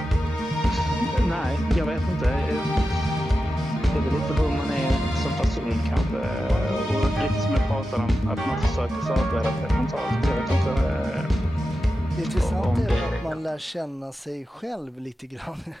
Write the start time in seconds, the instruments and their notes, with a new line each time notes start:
Already playing: string section D#3 D#4
0.11 fingered electric bass D#2, string section C#3 A#3, violin section A#4 A#5, kick, closed hi-hat, cowbell, muted conga
0.27 muted conga
0.38 open hi-hat, high conga
0.51 fingered electric bass D#3, closed hi-hat
0.64 kick, snare, closed hi-hat, cowbell, muted conga, high conga
0.77 fingered electric bass D#2, muted conga, low conga
0.91 fingered electric bass D#3, open hi-hat, high conga
1.04 snare, closed hi-hat, low conga
1.17 kick, closed hi-hat, cowbell, muted conga, high conga
1.31 muted conga
1.44 fingered electric bass D#2, open hi-hat
1.57 closed hi-hat, high conga
1.71 fingered electric bass D#3, kick, snare, closed hi-hat, cowbell, muted conga
1.84 muted conga, high conga
1.98 fingered electric bass D#2, open hi-hat, low conga
2.11 fingered electric bass D2, closed hi-hat
2.24 fingered electric bass D#2, string section C3, violin section G4 G5, kick, closed hi-hat, cowbell, muted conga
2.39 muted conga
2.51 open hi-hat, high conga
2.65 fingered electric bass D#3, closed hi-hat
2.77 kick, snare, closed hi-hat, cowbell, high conga
2.91 fingered electric bass D#2, muted conga, low conga
3.04 fingered electric bass D#3, open hi-hat, high conga
3.17 snare, closed hi-hat, low conga
3.29 kick, closed hi-hat, cowbell, high conga
3.43 fingered electric bass D#2, muted conga
3.57 fingered electric bass D#3, open hi-hat
3.70 closed hi-hat, high conga
3.75 violin section F4
3.84 fingered electric bass D#2, violin section G3 G4, kick, snare, closed hi-hat, cowbell, muted conga
3.94 violin section G#3 G#4, high conga
4.03 violin section A#3 A#4
4.11 fingered electric bass D2, violin section C4 C5, open hi-hat, low conga
4.19 violin section C#4 C#5, closed hi-hat
4.29 violin section D#4 D#5
4.37 fingered electric bass D#2, string section C#3 G3, violin section F4 F5, kick, closed hi-hat, cowbell
4.51 muted conga
4.64 open hi-hat, high conga
4.77 fingered electric bass D#3, closed hi-hat
4.90 kick, snare, closed hi-hat, cowbell, high conga
5.04 fingered electric bass D#2, muted conga, low conga
5.17 fingered electric bass D#3, open hi-hat, high conga
5.30 snare, closed hi-hat, low conga
5.43 kick, closed hi-hat, cowbell, muted conga, high conga
5.71 fingered electric bass D#2, open hi-hat
5.84 closed hi-hat, high conga
5.96 fingered electric bass D#3, kick, snare, closed hi-hat, cowbell, muted conga
6.10 muted conga, high conga
6.23 fingered electric bass G#1, string section C3 G#3, violin section D#4 D#5, open hi-hat, low conga
6.37 fingered electric bass G1, closed hi-hat
6.50 fingered electric bass G#1, kick, closed hi-hat, cowbell, muted conga
6.64 muted conga
6.76 open hi-hat, high conga
6.89 fingered electric bass G#2, closed hi-hat
7.03 kick, snare, closed hi-hat, cowbell, high conga
7.16 fingered electric bass G#1, horn section D#3 C4 G4, muted conga, low conga
7.29 fingered electric bass G#2, open hi-hat, high conga
7.43 closed hi-hat, low conga
7.55 horn section D#3 C4 G4, kick, closed hi-hat, cowbell, high conga
7.69 fingered electric bass G#2, muted conga
7.83 open hi-hat
7.96 fingered electric bass G#2, closed hi-hat, high conga
8.09 kick, snare, closed hi-hat, cowbell, muted conga
8.23 fingered electric bass G#2, muted conga, high conga
8.37 horn section D#3 C#4 G4, open hi-hat, low conga
8.49 fingered electric bass D2, closed hi-hat
8.62 fingered electric bass D#2, string section C#3 G3 A#3 D#4, violin section A#3 G4 C#5, kick, closed hi-hat, cowbell, muted conga
8.89 horn section A#3 G4 C#5, open hi-hat, high conga
9.02 fingered electric bass D#3, horn section A#3 G4 D#5, closed hi-hat
9.16 horn section A#3 G4 C#5, kick, snare, closed hi-hat, cowbell, muted conga, high conga
9.30 fingered electric bass D#2, low conga
9.43 fingered electric bass D#3, violin section A#3 G4 C#5, open hi-hat, high conga
9.56 closed hi-hat, low conga
9.69 fingered electric bass D#3, horn section G3 D#4 A#4, kick, closed hi-hat, cowbell, muted conga, high conga
9.83 muted conga
9.96 horn section D#3 C#4 G4, open hi-hat
10.09 fingered electric bass A#2, closed hi-hat, high conga
10.23 fingered electric bass D#3, horn section G3 D#4 A#4, kick, snare, closed hi-hat, cowbell
10.37 muted conga, high conga
10.50 fingered electric bass F2, violin section A#3 G4 C#5, open hi-hat, low conga
10.62 fingered electric bass D2, closed hi-hat
10.77 fingered electric bass D#2, string section C3, kick, closed hi-hat, cowbell, muted conga
10.92 muted conga
11.04 open hi-hat, high conga
11.17 fingered electric bass D#3, closed hi-hat
11.30 kick, snare, closed hi-hat, cowbell, high conga
11.44 fingered electric bass D#2, muted conga, low conga
11.57 fingered electric bass D#3, open hi-hat, high conga
11.70 snare, closed hi-hat, low conga
11.83 kick, closed hi-hat, cowbell, muted conga, high conga
11.97 fingered electric bass D#2
12.10 fingered electric bass D#3, open hi-hat
12.23 closed hi-hat, high conga
12.37 fingered electric bass D#2, kick, snare, cowbell
12.51 muted conga, high conga
12.64 fingered electric bass A1, mid tom, low conga
12.77 floor tom
12.90 fingered electric bass A#1, string section C#3 G#3 A#3 F4, horn section F3 C#4 G#4, violin section A#3 G#4 C#5, kick, crash, cowbell, high conga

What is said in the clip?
nej, jag vet inte. Eh, det är väl lite hur man är som person kanske. Mm. Och lite som jag pratade om, att man försöker förbereda sig mentalt. Jag vet inte. Det intressanta är det... att man lär känna sig själv lite grann